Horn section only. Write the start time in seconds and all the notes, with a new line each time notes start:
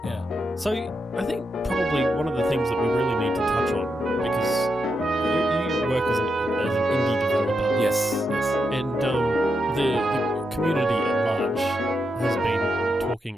1.70 C#4 F#4 A#4 C#5
2.37 C#4 C#5
2.53 A#3 C#4 F#4 A#4
3.21 A#3 A#4
3.36 G#3 B3 C#4 G#4
4.03 B3 B4
4.18 C#4 F#4 A4 C#5
5.00 D#4 G#4 B4 D#5
5.66 D#4 D#5
5.81 B3 D#4 G#4 B4
6.49 B3 B4
6.64 C#4 E4 G#4 C#5
7.46 C4 D#4 F#4 C5
8.28 C#4 E4 G#4 C#5
8.95 C#4 C#5
9.10 A#3 C#4 G4 A#4
9.77 A#3 A#4
9.92 G#3 B3 D#4 G#4
10.59 B3 B4
10.74 C#4 F#4 A#4 C#5
11.55 C#4 E4 C#5
12.22 C#4 C#5
12.36 A#3 C#4 E4 A#4
13.03 A#3 A#4